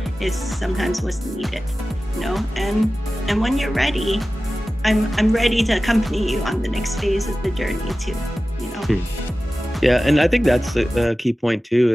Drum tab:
HH |xxoxxxoxxxoxxxox|xxoxxxoxxxoxx-ox|xxoxxxoxxxoxx-ox|xxoxxxoxxxoxx-ox|
CP |----x-------x---|----x-------x---|----x-------x---|----x-------x---|
BD |o---o---o---o---|o---o---o---o---|o---o---o---o---|o---o---o---o---|

HH |xxoxxxoxxxoxx-ox|xxoxxxoxxxoxx-ox|
CP |----x-------x---|----x-------x---|
BD |o---o---o---o---|o---o---o---o---|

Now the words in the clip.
is sometimes what's needed you know? And and when you're ready i'm i'm ready to accompany you on the next phase of the journey too you know? Hmm. Yeah, and I think that's a, a key point too.